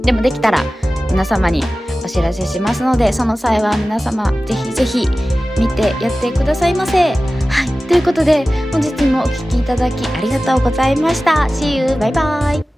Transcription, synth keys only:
\new Staff \with { instrumentName = "Synth keys" } { \time 4/4 \key g \dorian \tempo 4 = 114 << { r1 | r1 | r1 | r1 |
r1 | r4. c'''16 bes''16 a''8 f''8 e''8 d''8 | } \\ { <bes d' g' bes'>8 r16 <bes d' g' bes'>8 r16 <bes d' g' a'>8 r8 <bes d' g' a'>8. r8 <bes d' g' bes'>16 | <bes d' g' bes'>8 r16 <bes d' g' bes'>8 r16 <bes d' g' bes'>8 r8 <bes d' g' bes'>8. r8 <bes d' g' bes'>16 | <c' e' g' c''>8 r16 <c' e' g' a'>8 r16 <c' e' g' c''>8 r8 <c' e' g' c''>8. r8 <c' e' g' c''>16 | <c' e' g' c''>8 r16 <c' e' g' d''>8 r16 <c' e' g' c''>8 r8 <c' e' g' c''>8. r8 <c' e' g' c''>16 |
<c' e' a' c''>8 r16 <c' e' a' c''>8 r16 <c' e' a' c''>8 r8 <c' e' a' c''>8. r8 <c' e' a' c''>16 | <c' e' a' c''>8 r16 <c' e' a' c''>8 r16 <c' e' a' d''>8 r8 <c' e' a' c''>8. r8 <c' e' a' c''>16 | } >> }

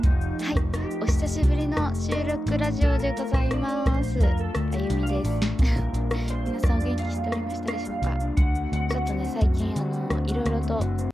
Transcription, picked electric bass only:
\new Staff \with { instrumentName = "Picked electric bass" } { \clef bass \time 4/4 \key bes \major \tempo 4 = 86 f,,8 r16 f,,8 r16 f,,8 c,8 f,,4 a,,8 | bes,,8 r16 bes,,8 r16 bes,,8 f,8 d,8 c,8 a,,8 | bes,,8 bes,,4 f,2 c,8 | d,8 d,4 fis,8 d8 d,8 d,8 fis,,8 | }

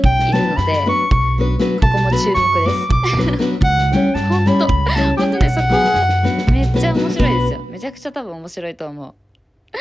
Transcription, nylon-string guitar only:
\new Staff \with { instrumentName = "Nylon-string guitar" } { \time 7/8 \key b \minor \tempo 4 = 118 r8 <fis b d' fis' b'>8 r8 <fis b d' fis' b'>8 r8 <fis b d' fis' b'>8 <fis b d' fis' b'>8 | r8 <fis b d' fis' b'>8 r8 <fis b d' fis' b'>8 r8 <fis b d' fis' b'>8 <fis b d' fis' b'>8 | r8 <g cis' e' g' cis''>8 r8 <g cis' e' g' cis''>8 r8 <g cis' e' g' cis''>8 <g cis' e' g' cis''>8 | r8 <fis b d' fis' b'>8 r8 <fis b d' fis' b'>8 r8 <fis b d' fis' b'>8 <fis b d' fis' b'>8 |
<b d' fis' b'>8 r2. | }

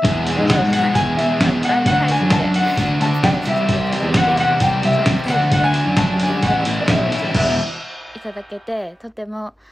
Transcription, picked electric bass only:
\new Staff \with { instrumentName = "Picked electric bass" } { \clef bass \time 4/4 \key e \mixolydian \tempo 4 = 131 e,8. gis,8 gis,8 r16 e,8 e,16 r16 e,8 r8 | d,8. fis,8 fis,8 r16 d,8 d,16 r16 b,,16 r16 c,8~ | c,8. e,8 e,8 r16 c,8 c,16 r16 c,16 r16 d,8~ | d,8. fis,8 fis,8 r16 a,,8 a,,16 r16 b,,8 r8 |
e,,8 r2. r8 | }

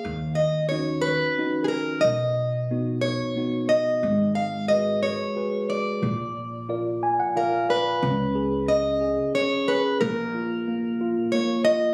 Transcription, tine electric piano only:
\new Staff \with { instrumentName = "Tine electric piano" } { \time 3/4 \key des \mixolydian \tempo 4 = 90 << { r2. | r2. | r2. | r4. aes''16 ges''16 f''8 d''8 |
r2. | r2. | } \\ { ees4 <des' ees' ges'>4 <des' ees' ges'>4 | b,4 <b dis' fis'>4 <b dis' fis'>4 | aes4 <ges' aes' ces''>4 <ges' aes' ces''>4 | bes,4 <f' bes' d''>4 <f' d''>4 |
des'8 aes'8 des'8 aes'8 des'8 aes'8 | bes8 f'8 bes8 f'8 bes8 f'8 | } >> }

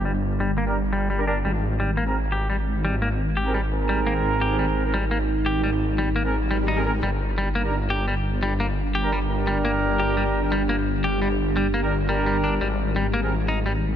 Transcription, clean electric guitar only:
\new Staff \with { instrumentName = "Clean electric guitar" } { \clef bass \time 4/4 \key g \phrygian \tempo 4 = 172 g8 r8 g8 bes8 r8 g8 g8 d'8 | g8 r8 g8 bes8 r8 g'8 g8 r8 | g8 bes8 r8 g'8 g8 r8 g8 bes8 | r8 g'8 g8 r8 g8 bes8 r8 g'8 |
g8 r8 g8 bes8 r8 g8 ees'8 r8 | g8 r8 g8 bes8 r8 g'8 g8 r8 | g8 bes8 r8 g'8 g8 r8 g8 bes8 | r8 g'8 g8 r8 g8 bes8 r8 g'8 |
g8 r8 g8 bes8 r8 g8 g8 d'8 | g8 r8 g8 bes8 r8 ees'8 g8 r8 | }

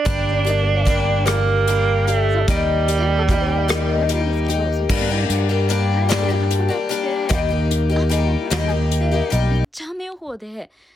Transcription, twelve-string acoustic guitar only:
\new Staff \with { instrumentName = "Twelve-string acoustic guitar" } { \time 6/8 \key g \minor \tempo 4. = 50 <g bes d' g'>8 <bes d' g'>8 <g bes d' g'>8 <g bes d' g'>8 <g bes d' g'>8 <d' g'>8 | <ees g bes ees' g'>8 <bes ees' g'>8 <g bes ees' g'>8 <ees g bes ees' g'>8 <g bes ees' g'>8 <bes ees' g'>8 | <g, d g bes d' g'>16 <g bes d' g'>8 <g bes d' g'>16 <g bes d' g'>8 <g, d g bes d' g'>16 <g bes d' g'>8 <g bes d' g'>16 <g bes d' g'>8 | <ees g bes ees' g'>16 <bes ees' g'>8 <bes ees' g'>16 <g bes ees' g'>8 <ees g bes ees' g'>16 <bes ees' g'>8 <bes ees' g'>16 <g bes ees' g'>8 | }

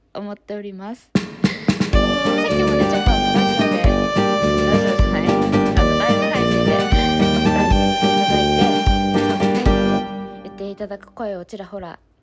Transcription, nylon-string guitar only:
\new Staff \with { instrumentName = "Nylon-string guitar" } { \time 7/8 \key g \minor \tempo 4 = 109 r2. r8 | r8 <g bes d' g'>8 r8 <g bes d' g'>8 r8 <g bes d' g'>8 <g bes d' g'>8 | r8 <g bes d' g'>8 r8 <g bes d' g'>8 r8 <g bes d' g'>8 <g bes d' g'>8 | r8 <g bes ees' g'>8 r8 <g bes ees' g'>8 r8 <g bes ees' g'>8 <g bes ees' g'>8 |
r8 <g bes d' g'>8 r8 <g bes d' g'>8 r8 <g bes d' g'>8 <g bes d' g'>8 | <g bes d' g'>8 r2. | }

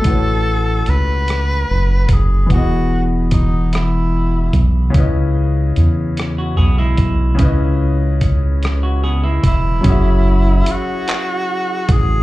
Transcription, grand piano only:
\new Staff \with { instrumentName = "Grand piano" } { \time 6/8 \key fis \dorian \tempo 4. = 49 <a e' fis' b' cis''>2. | <e b fis' gis' dis''>2. | <cis cis' e' b' dis''>2. | <cis cis' e' b' dis''>2. |
<fis cis' fis' gis' e''>2. | }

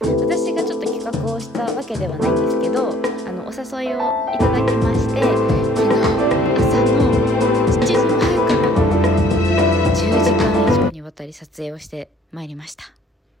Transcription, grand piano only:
\new Staff \with { instrumentName = "Grand piano" } { \time 4/4 \key a \minor \tempo 4 = 110 << { r1 | r2. <c'' e''>16 a''8 <e'' g''>16~ | <e'' g''>16 r2. r8. | r1 |
r1 | } \\ { <a c' e' g' b'>1 | <a c' e' g' b'>1 | <a c' e' g' b'>16 <a c' e' g' c''>4 r16 <a c' e' g' b' c''>8. r16 <a c' e' g' a'>8 r16 <a c' e' g' d''>8 r16 | <a c' e' g' c''>16 <a b c' e' g' b'>4 r16 <a b c' e' g' b'>8. r16 <a c' e' g' b'>8 r16 <a c' e' g' b'>8 r16 |
<g d' e' f' a'>16 <g d' e' f' a'>4 r16 <g d' e' f' b'>8. r16 <g d' e' f' a'>8 r16 <g d' e' f' a'>16 <g b d' f' b'>8 | } >> }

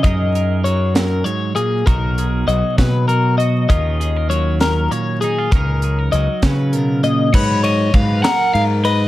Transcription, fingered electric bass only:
\new Staff \with { instrumentName = "Fingered electric bass" } { \clef bass \time 6/8 \key fis \major \tempo 4. = 66 fis,2 r4 | b,,4 b,,16 r16 b,4. | dis,2 r4 | cis,4 cis,16 r16 cis4. |
gis,4 gis,8 r8 gis,4 | }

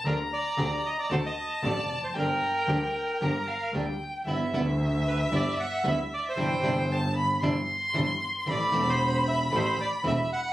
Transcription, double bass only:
\new Staff \with { instrumentName = "Double bass" } { \clef bass \time 4/4 \key g \minor \tempo 4 = 114 d,8 r8 d,8 r8 d,8 r8 a,,8 f,,8 | g,,8 r8 d,8 r8 g,,8 r8 d,8 r8 | \key g \major g,,8 d,4. g,,8 r8 d,8 r8 | g,,8 g,,4. g,,8 r8 g,,8 r8 |
a,,8 e,,4. a,,8 r8 e,,8 r8 | }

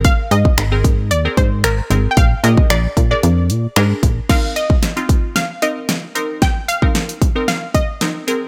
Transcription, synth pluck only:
\new Staff \with { instrumentName = "Synth pluck" } { \time 4/4 \key c \minor \tempo 4 = 113 f''8 ees''4. d''8 c''8 bes'8. r32 g''32 | f''8 ees''8 d''8. d''4.~ d''16 r8 | f''8 ees''4. f''8 ees''4. | g''8 f''4. f''8 ees''4. | }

